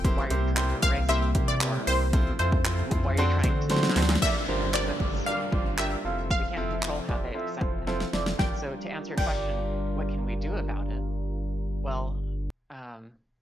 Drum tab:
CC |--------------------------------|--------------------------------|x-------------------------------|--------------------------------|
HH |x---x---x---x---x---x---x---o---|x---x---x---x---x---x---x---o---|--------------------------------|--------------------------------|
CP |--------x---------------x-------|--------x-----------------------|--------x---------------x-------|--------x-----------------------|
SD |--------------------------------|------------------------oooooooo|--------------------------------|------------------------o-o-o-o-|
BD |o-----------o-------o-----------|o-----o-----o-------o-----------|o-----------o-------o-----------|o-----------o-------o-----------|

CC |------------x-------------------|--------------------------------|
HH |--------------------------------|--------------------------------|
CP |--------------------------------|--------------------------------|
SD |o-------------------------------|--------------------------------|
BD |o-----------o-------------------|--------------------------------|